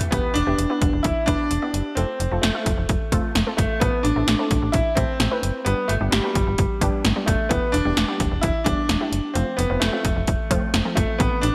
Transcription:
Already playing: analog synth pad E3 G3 B3 G4
0.01 closed hi-hat, floor tom
0.11 fm bass E1, grand piano B3, synth pluck B3 E4 G4 B4, kick, closed hi-hat
0.34 fm bass E1, grand piano D4, closed hi-hat
0.47 fm bass E1, synth pluck B3 E4 G4 B4
0.58 fm bass E1, closed hi-hat
0.70 synth pluck B3 E4 G4 B4
0.82 fm bass E1, kick, closed hi-hat
0.93 fm bass E1
1.03 fm bass E1, grand piano E4, kick, closed hi-hat
1.26 fm bass E1, synth pluck B3 E4 G4 B4, grand piano D4, kick, closed hi-hat
1.51 fm bass E1, closed hi-hat
1.62 synth pluck B3 E4 G4 D5
1.74 fm bass F#1, closed hi-hat
1.95 fm bass F1, synth pluck A3 C4 F4 A4, grand piano C4, closed hi-hat
2.20 fm bass F1, closed hi-hat
2.31 fm bass F1, synth pluck A3 C4 F4 A4
2.42 fm bass F1, grand piano A3, snare, closed hi-hat
2.55 synth pluck A3 C4 F4 A4
2.66 fm bass F1, kick, closed hi-hat
2.78 fm bass F1
2.89 fm bass F1, kick, closed hi-hat
3.12 fm bass F1, synth pluck A3 C4 F4 A4, kick, closed hi-hat
3.35 fm bass F1, snare, closed hi-hat
3.47 synth pluck A3 C4 F4 A4
3.57 fm bass G1, grand piano A3, kick, closed hi-hat
3.80 fm bass A1, synth pluck A3 C4 E4 A4, grand piano B3, kick, closed hi-hat
4.03 fm bass A1, grand piano D4, closed hi-hat
4.16 fm bass A1, synth pluck A3 C4 E4 A4
4.28 fm bass A1, snare, closed hi-hat
4.39 synth pluck A3 C4 E4 A4
4.51 fm bass A1, kick, closed hi-hat
4.62 fm bass A1
4.72 fm bass A1, grand piano E4, kick, closed hi-hat
4.95 fm bass A1, synth pluck A3 C4 E4 A4, grand piano C4, kick, closed hi-hat
5.20 fm bass A1, snare, closed hi-hat
5.31 synth pluck A3 C4 E4 B4
5.43 fm bass F#1, closed hi-hat
5.65 fm bass G1, synth pluck G3 B3 D4 G4, grand piano B3, closed hi-hat
5.88 fm bass G1, grand piano A3, closed hi-hat
6.01 fm bass G1, synth pluck G3 B3 D4 G4
6.11 fm bass G1, grand piano G3, snare, closed hi-hat
6.24 synth pluck G3 B3 D4 F#4
6.35 fm bass G1, kick, closed hi-hat
6.47 fm bass G1
6.58 fm bass G1, kick, closed hi-hat
6.81 fm bass G1, synth pluck G3 B3 D4 G4, kick, closed hi-hat
7.05 fm bass G1, snare, closed hi-hat
7.16 synth pluck G3 B3 D4 G4
7.26 fm bass F#1, grand piano A3, kick, closed hi-hat
7.49 fm bass E1, synth pluck G3 B3 E4 G4, grand piano B3, kick, closed hi-hat
7.72 fm bass E1, grand piano D4, closed hi-hat
7.85 fm bass E1, synth pluck G3 B3 E4 G4
7.97 fm bass E1, snare, closed hi-hat
8.08 synth pluck G3 B3 E4 G4
8.20 fm bass E1, kick, closed hi-hat
8.31 fm bass E1
8.41 fm bass E1, grand piano E4, kick, closed hi-hat
8.64 fm bass E1, synth pluck G3 B3 E4 G4, grand piano D4, kick, closed hi-hat
8.89 fm bass E1, snare, closed hi-hat
9.01 synth pluck G3 B3 E4 G4
9.12 fm bass F#1, closed hi-hat
9.34 fm bass F1, synth pluck F3 A3 C4 F4, grand piano C4, closed hi-hat
9.57 fm bass F1, grand piano B3, closed hi-hat
9.70 fm bass F1, synth pluck F3 A3 C4 F4
9.80 fm bass F1, grand piano A3, snare, closed hi-hat
9.93 synth pluck F3 A3 C4 F4
10.05 fm bass F1, kick, closed hi-hat
10.16 fm bass F1
10.27 fm bass F1, kick, closed hi-hat
10.51 fm bass F1, synth pluck F3 A3 C4 F4, kick, closed hi-hat
10.74 fm bass F1, snare, closed hi-hat
10.85 synth pluck F3 A3 C4 F4
10.95 fm bass G1, grand piano A3, kick, closed hi-hat
11.19 fm bass A1, synth pluck E3 A3 C4 E4, grand piano B3, kick, closed hi-hat
11.41 fm bass A1, grand piano D4, closed hi-hat

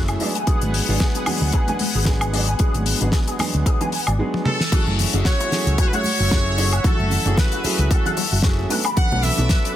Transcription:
Already playing: fingered electric bass F#1, grand piano F#3 A3 C#4 E4 G#4, analog synth pad A3 E4 E5
0.08 closed hi-hat, high woodblock
0.20 grand piano F#3 G#3 B3 D4 G#4, analog synth pad B3 G#4 F#5, clean electric guitar D5, open hi-hat, high conga
0.35 clean electric guitar G#5, closed hi-hat
0.47 grand piano F#3 G#3 B3 D4 G#4, clean electric guitar G#4, muted fingered electric bass stroke, kick, closed hi-hat
0.61 fingered electric bass G#1, closed hi-hat, high conga
0.74 open hi-hat
0.88 fingered electric bass G#1, grand piano F#3 G#3 B3 D4 G#4, clean electric guitar D4
1.00 clean electric guitar G#4, kick, snare, closed hi-hat
1.15 clean electric guitar G#4, closed hi-hat
1.26 grand piano F#3 G#3 B3 D4 G#4, open hi-hat, low conga, high woodblock
1.41 fingered electric bass D2
1.52 clean electric guitar G#4, kick, closed hi-hat
1.67 grand piano F#3 G#3 B3 D4 G#4, clean electric guitar G#5, closed hi-hat, high conga, low conga
1.79 clean electric guitar G#3, open hi-hat, high conga
1.95 fingered electric bass G#1, clean electric guitar G#4
2.05 grand piano F#3 G#3 B3 D4 G#4, clean electric guitar G#4, kick, snare, closed hi-hat
2.21 closed hi-hat, high woodblock
2.33 grand piano F#3 G#3 B3 D4 G#4, clean electric guitar D5, open hi-hat
2.47 clean electric guitar G#5, closed hi-hat
2.59 grand piano F#3 G#3 B3 D4 G#4, clean electric guitar G#4, kick, closed hi-hat
2.74 fingered electric bass G#1, closed hi-hat, high conga
2.86 open hi-hat
3.00 fingered electric bass G#1, grand piano F#3 G#3 B3 D4 G#4, clean electric guitar D4, closed hi-hat
3.12 clean electric guitar G#4, kick, snare, closed hi-hat
3.28 clean electric guitar G#4, closed hi-hat
3.38 grand piano F#3 G#3 B3 D4 G#4, muted fingered electric bass stroke, snare, open hi-hat, low conga, high woodblock
3.54 fingered electric bass D2, closed hi-hat
3.66 clean electric guitar G#4, kick, closed hi-hat
3.80 grand piano F#3 G#3 B3 D4 G#4, clean electric guitar G#5, closed hi-hat, low conga
3.92 clean electric guitar G#5, open hi-hat
4.07 fingered electric bass G#1, clean electric guitar D5, closed hi-hat, high woodblock
4.19 grand piano F#3 G#3 B3 D4 G#4
4.34 high tom
4.45 grand piano F#3 G#3 B3 D4 G#4, trumpet section A4, mid tom
4.60 snare
4.72 grand piano F#3 A3 C#4 E4 G#4, analog synth pad F#4 E5, clean electric guitar F#4, muted fingered electric bass stroke, kick, closed hi-hat, crash, low conga, cabasa
4.87 fingered electric bass F#1, high bongo, high conga, cabasa
4.99 open hi-hat, low conga, cabasa
5.13 fingered electric bass F#1, grand piano F#3 A3 C#4 E4 G#4, clean electric guitar C#4, closed hi-hat, cabasa
5.25 clean electric guitar F#4, trumpet section C#5, kick, snare, closed hi-hat, cabasa
5.40 clean electric guitar F#4, closed hi-hat, high bongo, cabasa
5.51 grand piano F#3 A3 C#4 E4 G#4, snare, open hi-hat, cabasa
5.67 fingered electric bass C#2, closed hi-hat, cabasa
5.78 clean electric guitar F#4, trumpet section C#5, kick, closed hi-hat, high bongo, cabasa
5.86 trumpet section B4
5.92 grand piano F#3 A3 C#4 E4 G#4, trumpet section C#5, clean electric guitar F#5, closed hi-hat, high conga, cabasa
6.04 clean electric guitar F#3, open hi-hat, high conga, cabasa
6.20 fingered electric bass F#1, clean electric guitar F#4, cabasa
6.31 grand piano F#3 A3 C#4 E4 G#4, clean electric guitar F#4, kick, snare, closed hi-hat, high bongo, cabasa
6.47 cabasa
6.58 grand piano F#3 A3 C#4 E4 G#4, clean electric guitar C#5, open hi-hat, cabasa
6.73 clean electric guitar F#5, closed hi-hat, high bongo, cabasa, high woodblock
6.84 grand piano F#3 A3 C#4 E4 A4, clean electric guitar F#4, trumpet section A4, muted fingered electric bass stroke, kick, closed hi-hat, low conga, cabasa
6.99 fingered electric bass F#1, high conga, cabasa
7.11 open hi-hat, low conga, cabasa
7.25 fingered electric bass F#1, grand piano F#3 A3 C#4 E4 G#4, clean electric guitar C#4, closed hi-hat, high bongo, cabasa
7.37 clean electric guitar F#4, trumpet section B4, kick, snare, closed hi-hat, cabasa
7.52 clean electric guitar F#4, closed hi-hat, cabasa
7.64 grand piano F#3 A3 C#4 E4 G#4, muted fingered electric bass stroke, open hi-hat, high bongo, cabasa
7.79 fingered electric bass C#2, closed hi-hat, cabasa
7.91 clean electric guitar F#4, trumpet section A4, kick, closed hi-hat, cabasa
8.05 grand piano F#3 A3 C#4 E4 G#4, clean electric guitar F#5, closed hi-hat, low conga, cabasa
8.17 clean electric guitar F#3, open hi-hat, high bongo, cabasa
8.32 fingered electric bass F#1, clean electric guitar F#4, cabasa
8.42 grand piano F#3 A3 C#4 E4 G#4, clean electric guitar F#4, kick, snare, closed hi-hat, cabasa
8.59 high bongo, cabasa
8.70 grand piano F#3 B3 C#4 D4 A4, analog synth pad A4 B5 D6, clean electric guitar F#5, open hi-hat, high conga, cabasa
8.85 clean electric guitar B5, closed hi-hat, cabasa, high woodblock
8.96 grand piano F#3 B3 C#4 D4 A4, clean electric guitar B4, trumpet section F#5, muted fingered electric bass stroke, kick, closed hi-hat, low conga, cabasa
9.12 fingered electric bass B1, high bongo, high conga, cabasa
9.23 trumpet section E5, open hi-hat, low conga, cabasa
9.38 fingered electric bass B1, grand piano F#3 B3 C#4 D4 A4, clean electric guitar F#4, closed hi-hat, cabasa
9.49 clean electric guitar B4, kick, snare, closed hi-hat, high bongo, cabasa
9.64 clean electric guitar B4, closed hi-hat, cabasa

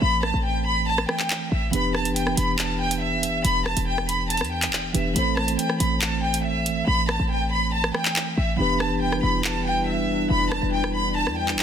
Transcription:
Already playing: tine electric piano E3 A3 C4 A4 C5
0.02 808-style bass A1, violin section B5
0.23 violin section A5, cross-stick
0.34 808-style bass A1
0.45 violin section G5
0.66 violin section B5
0.88 violin section A5
0.98 cross-stick
1.09 violin section G5, cross-stick
1.20 clap
1.30 clap
1.52 808-style bass A1, violin section E5
1.71 808-style bass E1, tine electric piano E3 B3 D4 G4, violin section B5, closed hi-hat
1.76 tine electric piano B4
1.95 violin section A5, cross-stick
2.05 808-style bass F1, closed hi-hat
2.16 violin section G5, closed hi-hat
2.27 cross-stick
2.37 808-style bass E1, violin section B5, closed hi-hat
2.59 violin section A5, clap, closed hi-hat
2.80 violin section G5
2.91 closed hi-hat
3.02 violin section E5
3.12 808-style bass F1
3.23 closed hi-hat
3.29 808-style bass E1
3.45 808-style bass E1, violin section B5, closed hi-hat
3.66 violin section A5, cross-stick
3.77 808-style bass E1, closed hi-hat
3.87 violin section G5
3.98 cross-stick
4.09 violin section B5, closed hi-hat
4.30 violin section A5, closed hi-hat
4.37 808-style bass E2, cross-stick, closed hi-hat
4.45 closed hi-hat
4.52 violin section G5
4.62 clap, closed hi-hat
4.68 808-style bass E1
4.73 clap
4.93 808-style bass E1, tine electric piano E3 B3 D4 G4 B4, violin section E5, closed hi-hat
5.13 808-style bass A1, tine electric piano E3 A3 C4 A4, violin section B5, closed hi-hat
5.18 tine electric piano C5
5.37 violin section A5, cross-stick
5.48 closed hi-hat
5.59 violin section G5, closed hi-hat
5.70 cross-stick
5.80 808-style bass A1, violin section B5, closed hi-hat
6.02 violin section A5, clap, closed hi-hat
6.23 violin section G5
6.34 closed hi-hat
6.44 violin section E5
6.66 closed hi-hat
6.87 808-style bass A1, violin section B5
7.09 violin section A5, cross-stick
7.20 808-style bass A1
7.30 violin section G5
7.52 violin section B5
7.73 violin section A5
7.84 cross-stick
7.95 violin section G5, cross-stick
8.05 clap
8.16 clap
8.37 808-style bass A1, violin section E5
8.57 808-style bass E1, tine electric piano E3 B3 D4 G4, ambient pad G3 D4 E4 B4, violin section B5
8.62 tine electric piano B4
8.80 violin section A5, cross-stick
8.91 808-style bass F1
9.02 violin section G5
9.12 cross-stick
9.23 808-style bass E1, violin section B5
9.44 violin section A5, clap
9.66 violin section G5
9.88 violin section E5
9.98 808-style bass F1
10.14 808-style bass E1
10.30 808-style bass E1, violin section B5
10.52 violin section A5, cross-stick
10.62 808-style bass E1
10.73 violin section G5
10.84 cross-stick
10.95 violin section B5
11.16 violin section A5
11.27 808-style bass E2, cross-stick
11.38 violin section G5
11.48 clap
11.54 808-style bass E1
11.59 clap

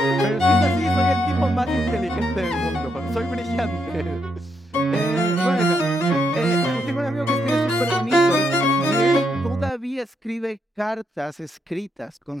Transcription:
0.00 cello C#3, viola G#4, violin A#5
0.10 viola F4
0.19 violin G#4 G#5, viola G#4
0.32 viola F4
0.40 cello F#2, viola C#4, violin F#4 F#5
0.52 viola A#3
0.62 viola C#4, violin F4 F5
0.73 viola A#3
0.83 cello F#2, viola C#4, violin F#4 F#5
0.94 viola A#3
1.04 viola C#4
1.14 viola A#3
1.24 cello F#2, viola C#4
1.36 viola A#3
1.46 viola C#4
1.56 viola A#3
1.66 cello D#2, viola C4, violin D#4 D#5
1.77 viola A#3
1.87 viola C4, violin F4 F5
1.98 viola A#3
2.08 cello D#2, viola C4, violin F#4 F#5
2.19 viola A#3, violin A#4 A#5
2.30 viola C4
2.41 viola A#3, violin C5 C6
2.51 cello D#2, viola C4, violin G#4 G#5
2.62 viola A#3
2.74 viola C4, violin F#4 F#5
2.85 viola A#3
2.97 cello F2, viola C#4, violin F4 F5
3.08 viola A#3
3.20 viola C#4
3.32 viola A#3
3.43 cello F2, viola A#3
3.66 viola C#4
3.88 cello F2, viola D#4
4.01 viola F4
4.23 viola F#4
4.74 cello C#3, viola C#4, violin C#5 C#6
4.94 cello D#3, viola D#4, violin D#5 D#6
5.15 cello F3, viola F4, violin F5 F6
5.37 cello F#3, viola F#4, violin F#5 F#6
5.58 cello F3, viola F4, violin F5 F6
5.80 cello D#3, viola D#4, violin D#5 D#6
6.01 cello F3, viola F4, violin F5 F6
6.12 cello C#3, viola C#4, violin C#5 C#6
6.32 cello D#3, viola D#4, violin D#5 D#6
6.42 cello F3, viola F4, violin F5 F6
6.64 cello C3, viola C4, violin C5 C6
6.85 cello A#2
7.27 viola C#4, violin C#5 C#6
7.48 viola D#4, violin D#5 D#6
7.69 viola F4, violin F5 F6
7.88 viola F#4, violin F#5 F#6
8.10 cello C#3, viola F4, violin F5 F6
8.30 viola D#4, violin D#5 D#6
8.52 viola F4, violin F5 F6
8.63 viola C#4, violin C#5 C#6
8.82 viola D#4, violin D#5 D#6
8.92 viola F4, violin F5 F6
9.13 viola C#4, violin C#5 C#6
9.35 cello F#2

